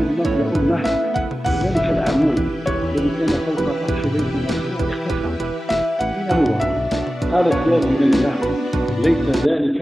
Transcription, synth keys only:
0.00 0.11 E4 medium
0.00 0.11 A4 medium
0.00 0.11 B4 loud
0.25 0.42 E4 loud
0.25 0.42 A4 loud
0.25 0.42 C#5 loud
0.55 0.72 E4 medium
0.55 0.72 A4 medium
0.55 0.72 B4 loud
0.86 1.02 E4 medium
0.86 1.02 A4 medium
0.86 1.02 B4 loud
1.16 1.33 E4 medium
1.16 1.33 A4 medium
1.16 1.33 B4 loud
1.46 1.63 E4 loud
1.46 1.63 G4 medium
1.46 1.63 B4 loud
1.76 1.93 E4 medium
1.76 1.93 G4 medium
1.76 1.93 B4 medium
2.07 2.23 E4 medium
2.07 2.23 G4 medium
2.07 2.23 A4 medium
2.37 2.54 E4 medium
2.37 2.54 G4 medium
2.37 2.54 B4 medium
2.67 2.84 E4 medium
2.67 2.84 G4 medium
2.67 2.84 B4 loud
2.98 3.14 E4 medium
2.98 3.14 G4 medium
2.98 3.14 B4 medium
3.28 3.45 E4 medium
3.28 3.45 G4 medium
3.28 3.45 B4 medium
3.58 3.75 E4 medium
3.58 3.75 G4 medium
3.58 3.75 B4 medium
3.89 4.05 E4 loud
3.89 4.05 G4 medium
3.89 4.05 B4 loud
4.19 4.36 E4 medium
4.19 4.36 G4 medium
4.19 4.36 B4 medium
4.49 4.66 E4 medium
4.49 4.66 G4 medium
4.49 4.66 B4 loud
4.79 4.96 E4 medium
4.79 4.96 G4 medium
4.79 4.96 B4 loud
5.10 5.27 E4 loud
5.10 5.26 G4 loud
5.10 5.27 B4 loud
5.40 5.57 E4 medium
5.40 5.57 G4 medium
5.40 5.57 B4 loud
5.70 5.87 E4 medium
5.70 5.87 G4 medium
5.70 5.87 B4 medium
6.01 6.17 E4 medium
6.01 6.17 G4 medium
6.01 6.17 B4 medium
6.31 6.48 D4 loud
6.31 6.48 F#4 medium
6.31 6.48 B4 loud
6.61 6.78 D4 medium
6.61 6.78 F#4 medium
6.61 6.78 B4 medium
6.92 7.08 D4 medium
6.92 7.08 F#4 medium
6.92 7.08 D5 medium
7.22 7.39 D4 medium
7.22 7.39 F#4 medium
7.22 7.39 B4 medium
7.52 7.69 D4 loud
7.52 7.69 F#4 medium
7.52 7.69 B4 loud
7.82 7.99 D4 medium
7.82 7.99 F#4 medium
7.82 7.99 B4 medium
8.13 8.30 D4 medium
8.13 8.30 F#4 medium
8.13 8.30 B4 medium
8.43 8.60 D4 medium
8.43 8.60 F#4 medium
8.43 8.60 B4 medium
8.73 8.90 D4 loud
8.73 8.90 F#4 medium
8.73 8.90 B4 loud
9.04 9.20 D4 medium
9.04 9.20 F#4 medium
9.04 9.20 B4 medium
9.34 9.45 D4 medium
9.34 9.45 F#4 medium
9.34 9.45 B4 loud

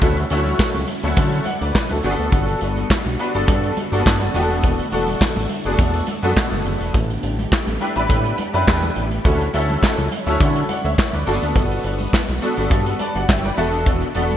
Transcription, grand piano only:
0.02 0.23 A3 medium
0.02 0.23 C#4 medium
0.02 0.23 E4 medium
0.02 0.23 F#4 medium
0.31 0.82 A3 medium
0.31 0.83 C#4 medium
0.31 0.83 E4 medium
0.31 0.83 F#4 loud
1.04 1.44 A3 medium
1.04 1.44 C#4 medium
1.04 1.44 E4 medium
1.04 1.44 F#4 medium
1.46 1.60 D5 medium
1.46 1.61 F#5 medium
1.62 1.74 B4 medium
1.62 1.74 D5 medium
1.75 1.90 B4 medium
1.91 2.03 F#4 medium
1.91 2.09 A4 medium
2.04 2.96 B3 loud
2.04 2.96 D4 medium
2.04 2.97 F#4 medium
2.04 2.11 G#4 medium
2.11 3.00 A4 loud
3.19 3.30 B3 medium
3.19 3.30 D4 medium
3.19 3.30 F#4 medium
3.19 3.30 B4 medium
3.34 3.75 B3 medium
3.34 3.75 D4 medium
3.34 3.75 F#4 medium
3.34 3.75 A4 loud
3.92 3.98 A#3 medium
3.92 4.33 D4 medium
3.92 4.33 F#4 medium
3.92 4.35 A4 loud
3.98 4.33 B3 medium
4.34 4.81 B3 medium
4.34 4.81 D4 medium
4.34 4.81 F#4 medium
4.34 4.42 G4 medium
4.42 4.85 A4 loud
4.92 5.44 B3 medium
4.92 5.44 D4 medium
4.92 5.44 F#4 medium
4.92 5.44 A4 medium
5.65 6.06 B3 medium
5.65 6.06 D4 medium
5.65 6.06 F#4 medium
5.65 5.72 G#4 medium
5.73 6.09 A4 medium
6.23 6.94 B3 loud
6.23 6.94 D4 medium
6.23 6.94 F#4 medium
6.23 6.94 A4 loud
7.80 7.91 D4 medium
7.80 7.92 E4 medium
7.80 7.92 G4 medium
7.80 7.92 B4 medium
7.95 8.36 D4 medium
7.95 8.36 E4 medium
7.95 8.36 G4 medium
7.95 8.36 B4 loud
8.53 9.04 D4 medium
8.53 9.04 E4 medium
8.53 9.05 G4 medium
8.53 9.05 B4 loud
9.24 9.46 C#4 medium
9.24 9.46 E4 medium
9.24 9.46 F#4 medium
9.24 9.46 A4 medium
9.54 10.05 C#4 medium
9.54 10.05 E4 medium
9.54 10.06 F#4 medium
9.54 10.06 A4 loud
10.26 10.67 C#4 medium
10.26 10.67 E4 medium
10.26 10.67 F#4 medium
10.26 10.67 A4 medium
10.69 10.84 D5 medium
10.69 10.83 F#5 medium
10.84 11.12 C#5 medium
10.84 11.12 E5 medium
11.13 11.41 B4 medium
11.13 11.41 D5 medium
11.26 11.33 A#3 medium
11.26 12.19 D4 medium
11.26 12.19 F#4 medium
11.26 12.20 A4 medium
11.33 12.22 B3 loud
12.42 12.53 B3 medium
12.42 12.53 D4 medium
12.42 12.53 F#4 medium
12.42 12.53 A4 loud
12.57 12.98 B3 medium
12.57 12.98 D4 medium
12.57 12.98 F#4 medium
12.57 12.98 A4 loud
13.00 13.15 B4 medium
13.00 13.14 D5 medium
13.00 13.27 A5 medium
13.15 13.28 D5 medium
13.15 13.28 F#5 medium
13.29 13.43 C#5 medium
13.29 13.43 E5 medium
13.29 13.56 G5 medium
13.44 13.72 B4 medium
13.44 13.72 D5 medium
13.57 14.04 B3 medium
13.57 14.04 D4 medium
13.57 14.04 F#4 loud
13.57 14.05 A4 loud
13.57 13.84 E5 medium
14.15 14.37 B3 medium
14.15 14.37 D4 medium
14.15 14.37 F#4 medium
14.15 14.37 A4 medium

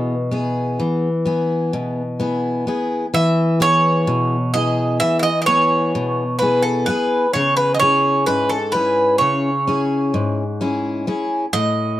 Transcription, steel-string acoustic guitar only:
0.00 0.77 B2 medium
0.00 0.14 B3 soft
0.00 0.14 E4 soft
0.00 0.14 G#4 soft
0.31 1.07 B3 soft
0.31 1.07 E4 soft
0.31 1.08 G#4 soft
0.80 1.71 E3 medium
1.25 2.01 B3 soft
1.25 2.01 E4 soft
1.25 2.02 G#4 soft
1.73 2.64 B2 medium
2.20 2.66 B3 soft
2.20 2.66 E4 soft
2.20 2.67 G#4 soft
2.67 3.05 B3 soft
2.67 3.05 E4 soft
2.67 3.05 G#4 soft
3.14 4.05 E3 medium
3.60 4.35 B3 soft
3.60 4.35 E4 soft
3.60 4.36 G#4 medium
4.07 4.98 B2 medium
4.54 5.29 B3 soft
4.54 5.29 E4 soft
4.54 5.30 G#4 soft
5.01 5.92 E3 medium
5.48 6.22 B3 soft
5.48 6.23 E4 soft
5.48 6.23 G#4 medium
5.95 6.85 B2 medium
6.42 6.87 B3 soft
6.42 6.87 E4 soft
6.42 6.88 G#4 soft
6.88 7.25 B3 soft
6.88 7.26 E4 soft
6.88 7.26 G#4 medium
7.35 8.25 C#3 medium
7.82 8.56 C#4 soft
7.82 8.56 E4 soft
7.82 8.56 G#4 medium
8.28 9.18 G#2 medium
8.74 9.49 C#4 soft
8.74 9.49 E4 soft
8.74 9.50 G#4 soft
9.21 10.11 C#3 medium
9.67 10.42 C#4 soft
9.67 10.42 E4 soft
9.67 10.43 G#4 soft
10.14 11.04 G#2 medium
10.61 11.06 C#4 soft
10.61 11.06 E4 soft
10.61 11.07 G#4 soft
11.07 11.45 C#4 soft
11.07 11.45 E4 soft
11.07 11.45 G#4 medium
11.53 11.99 A2 medium

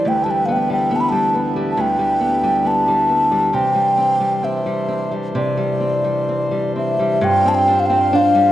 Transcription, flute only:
0.08 0.25 G5 medium
0.24 0.32 A5 medium
0.31 0.47 G5 medium
0.46 0.54 F5 medium
0.52 0.72 G5 medium
0.73 0.97 G5 medium
0.96 1.02 A5 medium
1.00 1.11 B5 medium
1.09 1.54 A5 medium
1.71 1.82 A5 medium
1.81 2.68 G5 medium
2.67 3.56 A5 medium
3.55 4.46 G5 medium
4.44 5.13 E5 medium
5.35 6.72 D5 medium
6.78 7.26 E5 medium
7.24 7.50 G5 medium
7.48 7.56 A5 medium
7.54 7.81 G5 medium
7.80 7.88 F5 medium
7.86 8.17 G5 medium
8.16 8.51 F5 medium

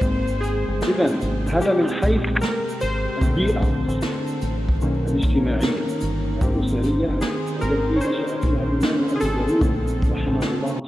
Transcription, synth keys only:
0.00 3.17 G#3 soft
0.00 3.18 A#3 soft
0.00 3.18 C4 medium
0.00 0.43 C5 loud
0.41 1.17 G#4 medium
1.62 2.44 G4 medium
2.41 2.83 A#4 medium
2.81 4.37 C5 medium
3.22 4.38 D3 medium
3.22 4.38 A3 soft
3.22 4.38 C4 medium
4.82 5.39 D#3 medium
4.82 5.39 A#3 soft
4.82 5.39 C#4 medium
6.42 7.58 A#3 soft
6.42 7.58 C4 medium
6.42 7.58 G4 soft
7.21 7.62 G#4 medium
7.61 7.94 A#4 medium
7.96 8.01 C#5 medium
8.01 8.77 C5 medium
9.16 9.21 G#4 medium
9.21 9.97 A4 loud
9.61 10.77 D3 soft
9.61 10.78 A3 soft
9.61 10.78 C4 medium

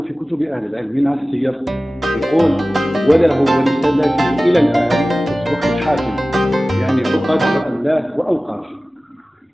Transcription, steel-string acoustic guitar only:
1.67 2.36 C3 medium
2.02 2.21 D#3 medium
2.02 2.22 G3 medium
2.02 2.22 C4 medium
2.02 2.20 G4 loud
2.21 2.39 C4 soft
2.21 2.38 G4 medium
2.39 3.08 G2 medium
2.75 2.93 D#3 medium
2.75 2.94 G3 medium
2.75 2.94 C4 medium
2.75 2.92 G4 loud
2.93 3.11 C4 medium
2.93 3.10 G4 medium
3.11 3.79 F2 medium
3.46 3.65 F3 medium
3.46 3.65 A3 medium
3.46 3.65 C4 medium
3.46 3.63 F4 medium
3.65 3.83 C4 soft
3.65 3.82 F4 medium
3.82 4.51 C3 medium
4.18 4.37 F3 medium
4.18 4.38 A3 medium
4.18 4.38 C4 medium
4.18 4.36 F4 medium
4.37 4.55 C4 medium
4.37 4.54 F4 medium
4.55 5.23 A#2 medium
4.90 5.25 F3 medium
4.90 5.25 A#3 medium
4.90 5.25 D4 medium
4.90 5.26 F4 loud
5.26 5.94 F2 medium
5.62 5.80 F3 medium
5.62 5.81 A#3 medium
5.62 5.81 D4 medium
5.62 5.79 F4 medium
5.80 5.98 D4 soft
5.80 5.97 F4 medium
5.97 6.66 C3 medium
6.32 6.67 D#3 medium
6.32 6.68 G3 medium
6.32 6.68 C4 medium
6.32 6.68 G4 medium
6.69 7.37 G2 medium
7.05 7.39 D#3 medium
7.05 7.39 G3 medium
7.05 7.40 C4 medium
7.05 7.40 G4 medium
7.40 7.55 C3 medium
7.40 7.55 D#3 medium
7.40 7.56 G3 medium
7.40 7.56 C4 loud
7.40 7.56 G4 loud

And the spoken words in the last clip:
في كتب أهل العلم منها السير يقول وله ولسلاته إلى الآن في وقت الحاكم يعني عقد وأملاك وأوقاف.